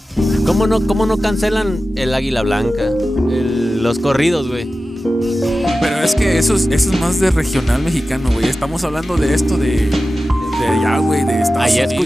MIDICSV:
0, 0, Header, 1, 4, 480
1, 0, Start_track
1, 0, Key_signature, -4, "minor"
1, 0, Tempo, 750000
1, 111, Time_signature, 4, 2, 24, 8
1, 7671, End_track
2, 0, Start_track
2, 0, Title_t, "Tine electric piano"
2, 0, Program_c, 0, 4
2, 106, Note_on_c, 0, 56, 65
2, 107, Note_on_c, 0, 58, 62
2, 116, Note_on_c, 0, 63, 58
2, 120, Note_on_c, 0, 67, 72
2, 1290, Note_off_c, 0, 63, 0
2, 1292, Note_off_c, 0, 67, 0
2, 1555, Note_on_c, 0, 68, 58
2, 1559, Note_on_c, 0, 60, 46
2, 1691, Note_off_c, 0, 68, 0
2, 1693, Note_off_c, 0, 60, 0
2, 1695, Note_on_c, 0, 70, 57
2, 1786, Note_off_c, 0, 70, 0
2, 1796, Note_on_c, 0, 72, 60
2, 1798, Note_on_c, 0, 63, 48
2, 1931, Note_off_c, 0, 72, 0
2, 1933, Note_off_c, 0, 63, 0
2, 1939, Note_on_c, 0, 68, 52
2, 1944, Note_on_c, 0, 60, 43
2, 2003, Note_off_c, 0, 56, 0
2, 2004, Note_off_c, 0, 58, 0
2, 2022, Note_on_c, 0, 58, 61
2, 2027, Note_on_c, 0, 61, 59
2, 2035, Note_on_c, 0, 65, 59
2, 2039, Note_on_c, 0, 66, 59
2, 2081, Note_on_c, 0, 67, 68
2, 2085, Note_off_c, 0, 66, 0
2, 2166, Note_off_c, 0, 68, 0
2, 2168, Note_off_c, 0, 60, 0
2, 3202, Note_off_c, 0, 58, 0
2, 3205, Note_off_c, 0, 61, 0
2, 3209, Note_off_c, 0, 65, 0
2, 3228, Note_on_c, 0, 58, 49
2, 3231, Note_on_c, 0, 61, 46
2, 3233, Note_off_c, 0, 67, 0
2, 3234, Note_on_c, 0, 65, 48
2, 3235, Note_on_c, 0, 70, 54
2, 3466, Note_off_c, 0, 65, 0
2, 3470, Note_on_c, 0, 73, 56
2, 3473, Note_off_c, 0, 70, 0
2, 3474, Note_on_c, 0, 65, 49
2, 3608, Note_off_c, 0, 73, 0
2, 3610, Note_off_c, 0, 65, 0
2, 3612, Note_on_c, 0, 77, 61
2, 3842, Note_off_c, 0, 77, 0
2, 3858, Note_on_c, 0, 75, 56
2, 3861, Note_on_c, 0, 67, 49
2, 3937, Note_off_c, 0, 58, 0
2, 3944, Note_on_c, 0, 58, 65
2, 3949, Note_on_c, 0, 60, 59
2, 3951, Note_off_c, 0, 61, 0
2, 3952, Note_off_c, 0, 67, 0
2, 3954, Note_on_c, 0, 63, 57
2, 3959, Note_on_c, 0, 67, 74
2, 4085, Note_off_c, 0, 75, 0
2, 5842, Note_off_c, 0, 58, 0
2, 5845, Note_off_c, 0, 60, 0
2, 5847, Note_off_c, 0, 63, 0
2, 5850, Note_off_c, 0, 67, 0
2, 5864, Note_on_c, 0, 58, 67
2, 5872, Note_on_c, 0, 62, 59
2, 5874, Note_on_c, 0, 63, 61
2, 5881, Note_on_c, 0, 67, 75
2, 6591, Note_on_c, 0, 84, 66
2, 6726, Note_off_c, 0, 84, 0
2, 6741, Note_on_c, 0, 82, 61
2, 6808, Note_off_c, 0, 58, 0
2, 6812, Note_off_c, 0, 62, 0
2, 6814, Note_off_c, 0, 63, 0
2, 6817, Note_off_c, 0, 67, 0
2, 6827, Note_on_c, 0, 41, 68
2, 6828, Note_off_c, 0, 82, 0
2, 6830, Note_on_c, 0, 57, 60
2, 6836, Note_on_c, 0, 60, 59
2, 6836, Note_on_c, 0, 81, 67
2, 6838, Note_on_c, 0, 63, 58
2, 6843, Note_on_c, 0, 67, 75
2, 6969, Note_off_c, 0, 81, 0
2, 6978, Note_on_c, 0, 79, 59
2, 7201, Note_off_c, 0, 79, 0
2, 7217, Note_on_c, 0, 77, 57
2, 7297, Note_off_c, 0, 77, 0
2, 7305, Note_on_c, 0, 77, 66
2, 7443, Note_off_c, 0, 77, 0
2, 7453, Note_on_c, 0, 75, 61
2, 7671, Note_off_c, 0, 41, 0
2, 7671, Note_off_c, 0, 57, 0
2, 7671, Note_off_c, 0, 60, 0
2, 7671, Note_off_c, 0, 63, 0
2, 7671, Note_off_c, 0, 67, 0
2, 7671, Note_off_c, 0, 75, 0
2, 7671, End_track
3, 0, Start_track
3, 0, Title_t, "Upright bass"
3, 0, Program_c, 1, 32
3, 110, Note_on_c, 1, 29, 68
3, 2005, Note_off_c, 1, 29, 0
3, 2031, Note_on_c, 1, 39, 73
3, 3926, Note_off_c, 1, 39, 0
3, 3953, Note_on_c, 1, 32, 76
3, 5847, Note_off_c, 1, 32, 0
3, 5870, Note_on_c, 1, 36, 73
3, 6805, Note_off_c, 1, 36, 0
3, 7671, End_track
4, 0, Start_track
4, 0, Title_t, "Drums"
4, 3626, Note_on_c, 9, 38, 67
4, 3690, Note_off_c, 9, 38, 0
4, 3721, Note_on_c, 9, 38, 85
4, 3785, Note_off_c, 9, 38, 0
4, 3866, Note_on_c, 9, 38, 73
4, 3930, Note_off_c, 9, 38, 0
4, 3951, Note_on_c, 9, 36, 92
4, 3953, Note_on_c, 9, 51, 66
4, 4015, Note_off_c, 9, 36, 0
4, 4017, Note_off_c, 9, 51, 0
4, 4336, Note_on_c, 9, 36, 74
4, 4340, Note_on_c, 9, 51, 55
4, 4400, Note_off_c, 9, 36, 0
4, 4404, Note_off_c, 9, 51, 0
4, 4429, Note_on_c, 9, 44, 45
4, 4429, Note_on_c, 9, 51, 64
4, 4440, Note_on_c, 9, 38, 99
4, 4493, Note_off_c, 9, 44, 0
4, 4493, Note_off_c, 9, 51, 0
4, 4504, Note_off_c, 9, 38, 0
4, 4675, Note_on_c, 9, 36, 82
4, 4739, Note_off_c, 9, 36, 0
4, 4818, Note_on_c, 9, 51, 57
4, 4822, Note_on_c, 9, 38, 28
4, 4882, Note_off_c, 9, 51, 0
4, 4886, Note_off_c, 9, 38, 0
4, 4909, Note_on_c, 9, 51, 71
4, 4911, Note_on_c, 9, 36, 80
4, 4973, Note_off_c, 9, 51, 0
4, 4975, Note_off_c, 9, 36, 0
4, 5294, Note_on_c, 9, 36, 70
4, 5294, Note_on_c, 9, 51, 47
4, 5307, Note_on_c, 9, 38, 33
4, 5358, Note_off_c, 9, 36, 0
4, 5358, Note_off_c, 9, 51, 0
4, 5371, Note_off_c, 9, 38, 0
4, 5392, Note_on_c, 9, 44, 43
4, 5392, Note_on_c, 9, 51, 59
4, 5397, Note_on_c, 9, 38, 101
4, 5456, Note_off_c, 9, 44, 0
4, 5456, Note_off_c, 9, 51, 0
4, 5461, Note_off_c, 9, 38, 0
4, 5778, Note_on_c, 9, 51, 54
4, 5842, Note_off_c, 9, 51, 0
4, 5870, Note_on_c, 9, 36, 90
4, 5870, Note_on_c, 9, 51, 71
4, 5934, Note_off_c, 9, 36, 0
4, 5934, Note_off_c, 9, 51, 0
4, 6255, Note_on_c, 9, 36, 76
4, 6258, Note_on_c, 9, 51, 54
4, 6319, Note_off_c, 9, 36, 0
4, 6322, Note_off_c, 9, 51, 0
4, 6347, Note_on_c, 9, 44, 45
4, 6347, Note_on_c, 9, 51, 62
4, 6357, Note_on_c, 9, 38, 99
4, 6411, Note_off_c, 9, 44, 0
4, 6411, Note_off_c, 9, 51, 0
4, 6421, Note_off_c, 9, 38, 0
4, 6501, Note_on_c, 9, 38, 31
4, 6565, Note_off_c, 9, 38, 0
4, 6595, Note_on_c, 9, 36, 81
4, 6659, Note_off_c, 9, 36, 0
4, 6737, Note_on_c, 9, 51, 57
4, 6741, Note_on_c, 9, 38, 29
4, 6801, Note_off_c, 9, 51, 0
4, 6805, Note_off_c, 9, 38, 0
4, 7671, End_track
0, 0, End_of_file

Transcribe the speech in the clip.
¿Cómo no, cómo no cancelan el Águila Blanca? El- los corridos, güey. Pero es que eso es, eso es más de regional mexicano, güey. Estamos hablando de esto de, de allá, güey, de Estados Allá Unidos.